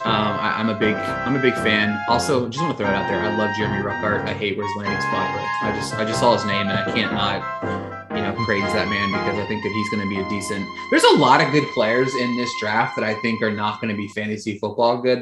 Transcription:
X:1
M:4/4
L:1/16
Q:1/4=119
K:Fm
V:1 name="Violin section"
z16 | z16 | z6 c'2 b2 b2 z4 | z16 |
z2 c'4 d'2 c'2 b2 c'4 | c'16- | c'16 |]
V:2 name="Bandoneon"
[c=e]6 [eg]8 [fa]2- | [fa]2 z2 [ac']2 [gb]8 [gb]2- | [gb]2 z2 [bd']2 [ac']8 [c=e]2- | [c=e]4 [eg]3 [df]3 [ce]2 [cf]2 [eg]2 |
[efa]2 z2 [efa]2 z2 [efa]2 z6 | z16 | z16 |]
V:3 name="Grand piano" clef=bass
[C,,C,=E,G,CG]2 z4 [G,,,G,,E,G,CG]2 [C,,C,E,G,CG]2 z2 [G,,,G,,E,G,CG]2 z2 | [F,,F,A,CA]2 z4 [C,,C,F,A,CA]2 [F,,F,A,CA]2 z2 [C,,C,F,A,CA]2 z/2 =E,,/2 F,,/2 _G,,/2 | [G,,,G,,D,G,B,G]2 z4 [D,,D,G,B,G]2 [G,,,G,,D,G,B,G]2 z2 [D,,D,G,B,G]2 z2 | [C,,C,=E,G,CG]2 z4 [G,,,G,,E,G,CG]2 [C,,C,E,G,CG]2 z2 [G,,,G,,E,G,CG]2 z2 |
[E,F,A,]2 z2 [E,F,A,]2 z2 [E,F,A,]2 z6 | [F,,A,EF]16- | [F,,A,EF]16 |]
V:4 name="Double bass" clef=bass
C,,2 z4 G,,,2 C,,2 z2 G,,,2 z2 | F,,2 z4 C,,2 F,,2 z2 C,,2 F,,,2 | G,,,2 z4 D,,2 G,,,2 z2 D,,2 z2 | C,,2 z4 G,,,2 C,,2 z2 G,,,2 z2 |
F,,2 z2 F,,2 z2 F,,2 z6 | F,,2 z12 z2 | z16 |]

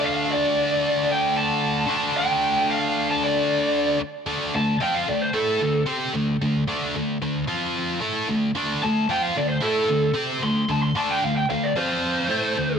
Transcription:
X:1
M:4/4
L:1/16
Q:1/4=112
K:Dm
V:1 name="Lead electric guitar"
f2 d6 g2 a6 | g4 f3 a d6 z2 | z2 a2 g f d c A4 z4 | z16 |
z2 a2 g f d c A4 z2 c'2 | a c' a g f g f d c8 |]
V:2 name="Distorted electric guitar"
[D,A,D]12- [D,A,D]2 [D,A,D]2- | [D,A,D]12- [D,A,D]2 z2 | [D,A,D]2 [D,A,]2 [F,CF]2 [D,A,]2 [A,EA]2 [D,A,]2 [CGc]2 [D,A,]2 | [D,A,]2 [D,A,D]2 [D,A,]2 [D,A,]2 [F,CF]4 [A,EA]2 [D,A,]2 |
[D,A,D]2 [D,A,]2 [F,CF]2 [D,A,]2 [A,EA]2 [D,A,]2 [CGc]2 [D,A,]2 | [D,A,]2 [D,A,D]2 [D,A,]2 [D,A,]2 [F,CF]4 [A,EA]2 [D,A,]2 |]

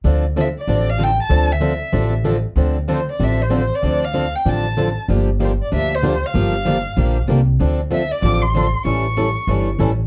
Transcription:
X:1
M:4/4
L:1/8
Q:"Swing" 1/4=191
K:Dm
V:1 name="Violin"
z2 e d2 f g a- | a e4 z3 | z2 c d e c2 d- | d f2 g a3 z |
z2 c d e c2 f- | f4- f z3 | z2 e d d' c'3 | ^c'6 z2 |]
V:2 name="Steel-string acoustic guitar"
[D,F,CDA] z [D,F,CDA] z [D,F,CDA] z [D,F,CDA] z | [D,F,CDA] z [D,F,CDA] z [D,F,CDA] z [D,F,CDA] z | [D,F,CDA] z [D,F,CDA] z [D,F,CDA] z [D,F,CDA] z | [D,F,CDA] z [D,F,CDA] z [D,F,CDA] z [D,F,CDA] z |
[D,F,B,DG] z [D,F,B,DG] z [D,F,B,DG] z [D,F,B,DG] z | [D,F,B,DG] z [D,F,B,DG] z [D,F,B,DG] z [D,F,B,DG] z | [D,F,CDA] z [D,F,CDA] z [D,F,CDA] z [D,F,CDA] z | [E,G,^CEA] z [E,G,CEA] z [E,G,CEA] z [E,G,CEA] z |]
V:3 name="Steel-string acoustic guitar"
[D,F,CDA] z [D,F,CDA] z [D,F,CDA] z [D,F,CDA] z | [D,F,CDA] z [D,F,CDA] z [D,F,CDA] z [D,F,CDA] z | [D,F,CDA] z [D,F,CDA] z [D,F,CDA] z [D,F,CDA] z | [D,F,CDA] z [D,F,CDA] z [D,F,CDA] z [D,F,CDA] z |
[D,F,B,DG] z [D,F,B,DG] z [D,F,B,DG] z [D,F,B,DG] z | [D,F,B,DG] z [D,F,B,DG] z [D,F,B,DG] z [D,F,B,DG] z | [D,F,CDA] z [D,F,CDA] z [D,F,CDA] z [D,F,CDA] z | [E,G,^CEA] z [E,G,CEA] z [E,G,CEA] z [E,G,CEA] z |]
V:4 name="Upright bass" clef=bass
D,,4 A,,,4 | D,,4 A,,,4 | D,,4 A,,,4 | D,,4 A,,,4 |
G,,,4 D,,4 | G,,,4 B,,,2 C,,2 | D,,4 A,,,4 | A,,,4 G,,,2 A,,,2 |]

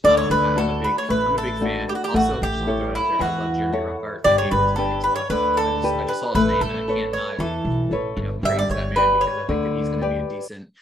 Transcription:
X:1
M:4/4
L:1/16
Q:1/4=114
K:D
V:1 name="Bouzouki"
d c B2 A2 B c B2 A4 G/2 F/2 G | F2 G4 E2 F6 z2 | d c B2 A2 B c B2 A4 B2 | B2 A4 c2 A6 z2 |
e d c2 B2 c2 z8 |]
V:2 name="Nylon-string guitar"
D,4 [A,DF]4 A,4 [A,DF]4 | A,4 [EAc]4 E,4 [EAc]4 | G,4 [DGB]4 D,4 [DGB]4 | A,4 [ABc]4 E,4 [ABc]4 |
G,4 [GBd]4 D,4 [GBd]4 |]
V:3 name="Upright bass" clef=bass
D,,2 D,,6 A,,,8 | A,,,2 A,,,6 E,,8 | G,,,2 G,,,6 D,,8 | A,,,2 A,,,6 E,,2 B,,,2 A,,,2 G,,,2 |
G,,,2 G,,,6 D,,8 |]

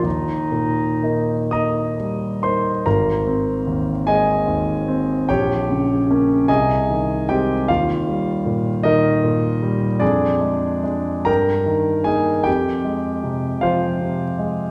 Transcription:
X:1
M:6/8
L:1/8
Q:3/8=50
K:Eb
V:1 name="Clarinet"
E3 z3 | [K:Ab] z6 | z6 | z6 |
z6 | z6 |]
V:2 name="Grand piano"
z3 [ebe']2 [cc'] | [K:Ab] [Bb]3 [Aea]3 | [Gdg]3 [Aea]2 [Gg] | [Ff]3 [EBe]3 |
[=DA=d]3 [Bgb]2 [Aa] | [Gg]3 [Fcf]3 |]
V:3 name="Grand piano" clef=bass
E,, B,, [B,E] [B,E] G, [B,E] | [K:Ab] A,,, C E,, A, E,, C | B,,, D, [B,D] C,, E, [A,C] | E,, G, B,, E, B,, G, |
F,, A, [A,=D] G,, E, [B,E] | F,, A, C, F, C, A, |]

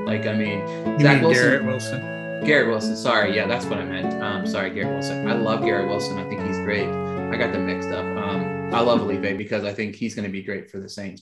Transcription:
X:1
M:4/4
L:1/16
Q:1/4=76
K:F#m
V:1 name="Flute"
c2 B2 c12 | c B A c d3 z c4 B4 | A2 G2 A12 |]
V:2 name="Nylon-string guitar"
A,,2 E,2 [A,E]2 A,2 A,,2 E,2 [A,E]2 A,2 | F,,2 C,2 [A,F]2 A,2 C,2 G,2 [B,^E]2 B,2 | F,,2 C,2 [CF]2 C2 F,,2 C,2 [CF]2 C2 |]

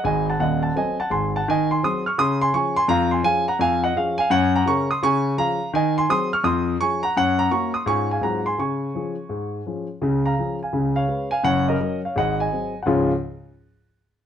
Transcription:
X:1
M:4/4
L:1/16
Q:"Swing" 1/4=168
K:Db
V:1 name="Grand piano"
[ea]2 [g=a]2 [eg]2 [ga]2 [e_a]2 [g=a]2 [_ac']2 [g=a]2 | [ea]2 [ac']2 [c'e']2 [d'f']2 [c'e']2 [ac']2 [ad']2 [ac']2 | [fb]2 [ac']2 [fa]2 [gb]2 [fa]2 [eg]2 [df]2 [fa]2 | [dg]2 [gb]2 [bd']2 [c'e']2 [ad']4 [fb]4 |
[ea]2 [ac']2 [c'e']2 [d'f']2 [c'e']4 [ad']2 [gb]2 | [dg]2 [gb]2 [bd']2 [c'e']2 [ad']2 [fa]2 [gb]2 [ac']2 | [ad']12 z4 | z2 [fb]4 [fa]4 [df]4 [fa]2 |
[dg]2 [Be]4 [df]2 [eg]2 [ea]4- [ea] g | [D,,A,,F,A,DFd]2 z12 z2 |]
V:2 name="Grand piano" clef=bass
[A,,,A,,]4 [E,,,E,,]4 [G,C=A]4 [_A,,,A,,]4 | E,4 [G,CA]4 D,4 [F,DA]4 | F,,4 [F,DA]4 F,,4 [F,DA]4 | G,,4 [D,DB]4 D,4 [F,DA]4 |
E,4 [G,CA]4 F,,4 [F,DA]4 | G,,4 [B,DG]4 [A,,A,DF]4 [A,,G,CF]4 | D,4 [F,DA]4 A,,4 [F,DA]4 | [D,,D,]4 [F,DA]4 [D,,D,]4 [A,D_c]4 |
[G,,,G,,]4 [G,B]4 [A,,,A,,]4 [G,CA]4 | z16 |]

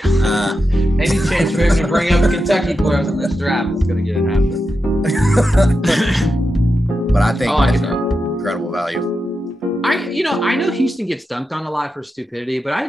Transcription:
X:1
M:4/4
L:1/16
Q:"Swing 16ths" 1/4=88
K:Fm
V:1 name="Tine electric piano"
[F,A,CEG]3 z [F,A,CEG]3 z [F,A,CEG]3 z [F,A,CEF]3 z | [F,A,CEA]3 z [F,A,CEF]3 z [F,A,CEG]3 z [F,A,CEG]3 z | [F,B,CDA]3 z [F,B,CDE]3 z [F,B,CDA]3 z [F,B,CDA]2 [_G,B,DFA]2- | [_G,B,DFA]2 z2 [G,B,DFA]3 z [G,B,DFB]3 z [G,B,DFB]3 z |]
V:2 name="Upright bass" clef=bass
F,,, z2 F,,,3 F,,,2 z F,,, z2 F,,, z2 E,, | E,, z2 F,, z2 F,,3 F,,, z F,,,2 z A,,,2 | B,,, z2 B,,,3 B,,,2 z B,,, z2 B,,, z2 E,, | z16 |]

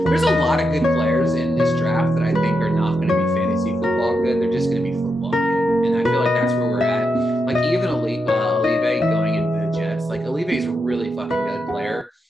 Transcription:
X:1
M:4/4
L:1/16
Q:1/4=80
K:E
V:1 name="Harp"
B d3 c4 c4 B4 | c4 ^A4 z4 A4 | B d3 e4 d4 c2 d2 | e12 B4 |]
V:2 name="Felt piano"
E,,2 E,2 B,2 E,2 B,,2 E,2 G,2 E,2 | F,,2 ^A,2 F2 A,2 C,2 A,2 C2 A,2 | B,,2 B,2 G2 B,2 B,,2 D2 B2 D2 | E,2 G2 B2 G2 B,2 G2 [Be]2 [Gf]2 |]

